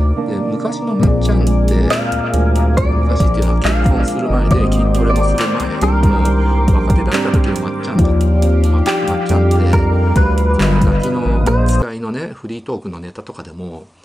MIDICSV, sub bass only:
0, 0, Header, 1, 2, 480
1, 0, Start_track
1, 0, Tempo, 869565
1, 569, Time_signature, 4, 2, 24, 8
1, 6525, End_track
2, 0, Start_track
2, 0, Title_t, "Sub bass"
2, 0, Program_c, 0, 38
2, 0, Note_on_c, 0, 38, 88
2, 69, Note_off_c, 0, 38, 0
2, 569, Note_on_c, 0, 34, 103
2, 1027, Note_off_c, 0, 34, 0
2, 1167, Note_on_c, 0, 38, 45
2, 1216, Note_off_c, 0, 38, 0
2, 1286, Note_on_c, 0, 38, 88
2, 1745, Note_off_c, 0, 38, 0
2, 1767, Note_on_c, 0, 34, 98
2, 1987, Note_off_c, 0, 34, 0
2, 2008, Note_on_c, 0, 34, 95
2, 2228, Note_off_c, 0, 34, 0
2, 2369, Note_on_c, 0, 31, 94
2, 2479, Note_off_c, 0, 31, 0
2, 2488, Note_on_c, 0, 32, 107
2, 2946, Note_off_c, 0, 32, 0
2, 3088, Note_on_c, 0, 36, 48
2, 3137, Note_off_c, 0, 36, 0
2, 3208, Note_on_c, 0, 36, 83
2, 3687, Note_on_c, 0, 34, 95
2, 3695, Note_off_c, 0, 36, 0
2, 3907, Note_off_c, 0, 34, 0
2, 4409, Note_on_c, 0, 39, 112
2, 4867, Note_off_c, 0, 39, 0
2, 5009, Note_on_c, 0, 41, 47
2, 5057, Note_off_c, 0, 41, 0
2, 5129, Note_on_c, 0, 41, 86
2, 5587, Note_off_c, 0, 41, 0
2, 5606, Note_on_c, 0, 38, 85
2, 5827, Note_off_c, 0, 38, 0
2, 5848, Note_on_c, 0, 31, 103
2, 6068, Note_off_c, 0, 31, 0
2, 6210, Note_on_c, 0, 33, 90
2, 6319, Note_off_c, 0, 33, 0
2, 6329, Note_on_c, 0, 34, 112
2, 6525, Note_off_c, 0, 34, 0
2, 6525, End_track
0, 0, End_of_file